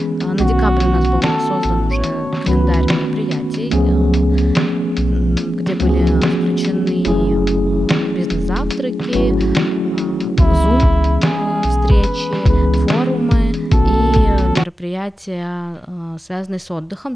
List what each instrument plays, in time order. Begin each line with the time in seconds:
Already playing: tine electric piano E3 G#3 B3 C#4 G#4
0.20 closed hi-hat
0.38 sub bass B1, tine electric piano D#3 A3 B3 C#4 F#4, muted trumpet F#4, closed hi-hat
0.80 closed hi-hat
1.05 closed hi-hat
1.22 muted trumpet A4, snare, closed hi-hat
1.63 sub bass A1, closed hi-hat
1.91 muted trumpet C#5
2.04 closed hi-hat
2.33 snare
2.46 sub bass C#2, tine electric piano D#3 A3 B3 C#4 F#4, muted trumpet B4, closed hi-hat
2.74 closed hi-hat
2.88 snare, closed hi-hat
3.31 closed hi-hat
3.54 closed hi-hat
3.70 sub bass C#2, tine electric piano F3 A3 B3 C#4 G#4, closed hi-hat
4.14 closed hi-hat
4.38 closed hi-hat
4.55 snare, closed hi-hat
4.97 sub bass B1, closed hi-hat
5.37 closed hi-hat
5.66 snare
5.79 sub bass C#2, tine electric piano F3 A3 B3 C#4 F#4, closed hi-hat
5.89 tine electric piano G#4
6.07 closed hi-hat
6.22 snare, closed hi-hat
6.65 closed hi-hat
6.87 closed hi-hat
7.05 sub bass F#1, tine electric piano F#3 A3 C#4 E4 G#4, closed hi-hat
7.47 closed hi-hat
7.89 snare, closed hi-hat
8.30 sub bass E1, closed hi-hat
8.56 closed hi-hat
8.71 closed hi-hat
9.00 snare
9.13 sub bass G#1, tine electric piano F#3 A3 C#4 E4 F#4, closed hi-hat
9.41 closed hi-hat
9.55 snare, closed hi-hat
9.98 closed hi-hat
10.20 closed hi-hat
10.36 sub bass C#2, tine electric piano E3 G#3 B3 C#4 F#4, kick, closed hi-hat
10.41 muted trumpet E4
10.46 tine electric piano G#4
10.80 kick, closed hi-hat
11.04 closed hi-hat
11.22 muted trumpet G#4, snare, closed hi-hat
11.63 sub bass B1, closed hi-hat
11.90 muted trumpet B4, kick
12.04 closed hi-hat
12.33 snare
12.46 sub bass C#2, tine electric piano E3 G#3 B3 C#4 G#4, muted trumpet B4, kick, closed hi-hat
12.74 closed hi-hat
12.88 snare, closed hi-hat
13.31 kick, closed hi-hat
13.54 closed hi-hat
13.71 sub bass B1, tine electric piano D#3 A3 B3 C#4 F#4, muted trumpet A4, kick, closed hi-hat
14.14 kick, closed hi-hat
14.38 closed hi-hat
14.55 muted trumpet F#4, snare, closed hi-hat